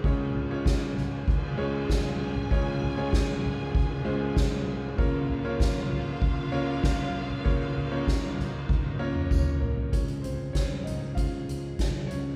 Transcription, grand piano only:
X:1
M:4/4
L:1/16
Q:1/4=97
K:Db
V:1 name="Grand piano"
[A,DFAd]2 z [A,DFAd]4- [A,DFAd] z2 [A,DFAd]4 z2 | [A,DFAd]2 z [A,DFAd]4- [A,DFAd] z2 [A,DFAc]4 z2 | [B,DFBd]2 z [B,DFBd]4- [B,DFBd] z2 [B,DFBd]4 z2 | [B,DFBd]2 z [B,DFBd]4- [B,DFBd] z2 [B,DFBd]4 [B,B]2 |
d2 [Cc]2 [Dd]2 [Ee]2 [Ff]6 [Dd]2 |]
V:2 name="Grand piano" clef=bass
D,6 z8 z2 | D,6 z8 z2 | D,6 z8 z2 | D,6 z8 z2 |
[F,A,D]6 z2 [F,A,D]2 z6 |]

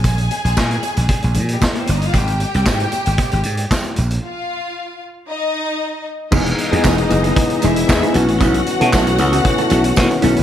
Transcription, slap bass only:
X:1
M:4/4
L:1/16
Q:1/4=115
K:Ablyd
V:1 name="Slap bass" clef=bass
B,,,3 B,,, B,,2 z B,,, z B,,, B,,2 z2 G,,,2 | A,,,3 C,, A,,2 z A,,, z A,,, A,,2 z2 B,,,2 | z16 | [K:E] E,,,2 z E,, E,,,2 F,,,2 z2 E,,,2 E,, z B,,, A,,, |
B,,,2 z B,, B,,,2 C,,2 z2 B,,,2 B,, z B,,, G,,, |]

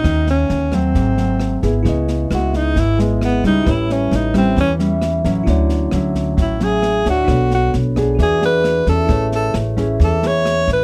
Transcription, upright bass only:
X:1
M:4/4
L:1/8
Q:1/4=133
K:C#m
V:1 name="Upright bass" clef=bass
D,,2 D,,2 G,,,3 G,,, | C,,2 C,,2 G,,,3 C,, | A,,,2 A,,,2 E,,3 A,,, | =D,,2 D,,2 A,,,3 D,, |
B,,,2 B,,,2 E,,3 E,, | A,,,2 A,,,2 E,,3 A,,, |]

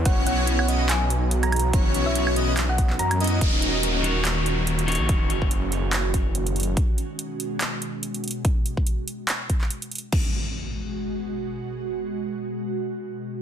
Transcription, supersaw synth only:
X:1
M:4/4
L:1/8
Q:"Swing 16ths" 1/4=143
K:G#m
V:1 name="Supersaw synth"
[B,CEFc]3 [B,CEFd] z4 | [B,CEFc]3 [B,CEFd] z3 [B,CEFd] | [CDd]3 [CDFAf] z4 | z8 |
z8 | z8 | z8 | z8 |]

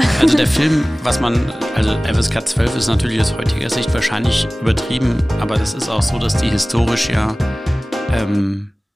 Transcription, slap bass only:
X:1
M:4/4
L:1/16
Q:"Swing 16ths" 1/4=114
K:Cm
V:1 name="Slap bass" clef=bass
C,,2 z C,, z2 E,, z C,, z C, z2 C,, A,,, E,, | A,,,2 z G,,, z2 A,,, z A,,, z A,, z4 z | A,,,2 z A,,, z2 B,,, z A,,, z A,, z2 B,,, F,,, G,,, | C,,2 z B,,, z2 C,, z C,, z C, z4 z |]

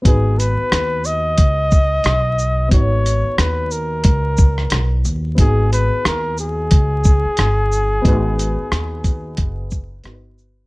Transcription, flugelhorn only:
X:1
M:4/4
L:1/8
Q:"Swing 16ths" 1/4=90
K:G#m
V:1 name="Flugelhorn"
G B2 d4- d | c2 B A4 z | G B A G4- G- | G6 z2 |]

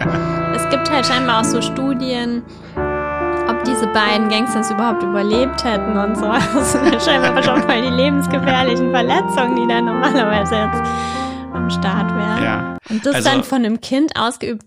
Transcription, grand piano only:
X:1
M:6/8
L:1/8
Q:3/8=47
K:Dm
V:1 name="Grand piano"
[A,,,,A,,,]3 [A,^CE]3 | D,, F A, B, A, F | ^C,, G, [A,E] D,, F, [A,F] | F,, C F, G, F, C |
E,, B, C F,, A, C |]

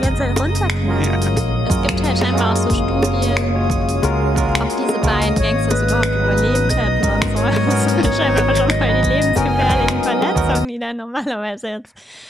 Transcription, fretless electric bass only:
X:1
M:4/4
L:1/8
Q:"Swing 16ths" 1/4=90
K:G#dor
V:1 name="Fretless electric bass" clef=bass
F,,,4 A,,, F,,3 | F,,,4 C,,2 z C,, | G,,,4 B,,, G,,3 | G,,,4 F,,,2 z D,, |]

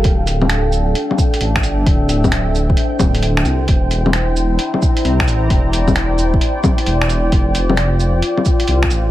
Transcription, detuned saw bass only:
X:1
M:4/4
L:1/8
Q:"Swing 16ths" 1/4=132
K:Dm
V:1 name="Detuned saw bass" clef=bass
D,,,4 z2 A,,, G,,, | D,,,4 z D,,,2 C,, | E,,,4 z2 C,, A,,, | E,,,4 z2 E,,,2 |
F,,,4 z2 C,, A,,, |]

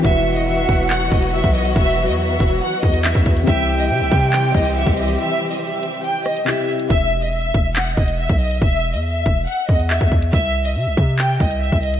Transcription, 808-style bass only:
X:1
M:4/4
L:1/16
Q:1/4=140
K:Em
V:1 name="808-style bass" clef=bass
E,,,6 E,,,4 E,,,3 B,,,3 | E,,,3 E,,3 E,,,2 z2 E,,3 E,,3 | C,,4 C, C,, C,4 C,,3 C,,3 | z16 |
E,,,6 E,,,4 E,,,3 B,,,3 | E,,,3 E,,3 E,,,2 z2 E,,3 E,,3 | C,,4 C, C,, C,4 C,,3 C,,3 |]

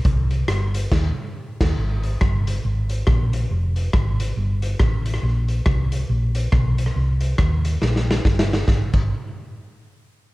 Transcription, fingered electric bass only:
X:1
M:4/4
L:1/8
Q:"Swing" 1/4=139
K:Cphr
V:1 name="Fingered electric bass" clef=bass
C,,2 G,,,2 E,, z2 E,, | A,,,2 G,,,2 A,,,2 B,,,2 | F,,,2 A,,,2 G,,,2 =A,,,2 | B,,,2 C,,2 B,,,2 _C,,2 |
C,,2 E,,2 B,,,2 G,,,2 | A,,, A,,, z6 |]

